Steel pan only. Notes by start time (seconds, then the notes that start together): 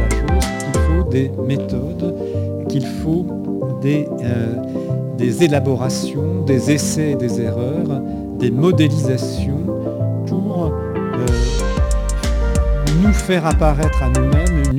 0.29 G5
0.43 E5
0.74 C5
1.06 A#4
1.38 C5
1.56 D5
2.02 D5
2.20 A#4
2.34 D5
2.84 F5
3.62 C5
3.94 D5
4.12 E5
4.57 E5
4.75 C5
4.89 E5
5.39 G5
5.53 E5
5.85 C5
6.17 A#4
6.49 C5
6.67 D5
7.13 D5
7.31 A#4
7.45 D5
7.95 F5
8.72 C5
9.04 D5
9.22 E5
9.68 C5
9.86 D5
10.00 E5
10.50 C5
10.64 A4
10.96 A4
11.28 A#4
11.60 C5
11.78 D5
12.23 D5
12.41 A#4
12.55 D5
13.05 F5
13.83 C5
14.15 D5
14.33 E5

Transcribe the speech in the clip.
la chose, qu'il faut des méthodes, qu'il faut des, élaborations, des essais et des erreurs, des modélisations pour nous faire apparaître à nous-mêmes une